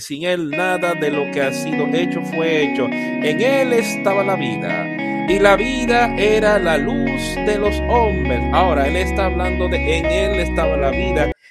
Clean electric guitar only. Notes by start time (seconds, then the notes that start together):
0.53 D#4
0.83 D#4
1.13 C#4
1.42 C#4
1.73 B3
2.32 D#4
2.62 C#4
2.92 D#4
3.22 D#4
3.52 C#4
3.81 C#4
4.10 B3
4.70 D#4
4.99 C#4
5.28 D#4
5.58 D#4
5.88 C#4
6.18 C#4
6.48 A#3
7.07 D#4
7.37 C#4
7.66 D#4
7.95 D#4
8.25 C#4
8.54 C#4
8.85 B3
9.45 D#4
9.74 C#4
10.04 D#4
10.34 D#4
10.63 C#4
10.93 C#4
11.22 B3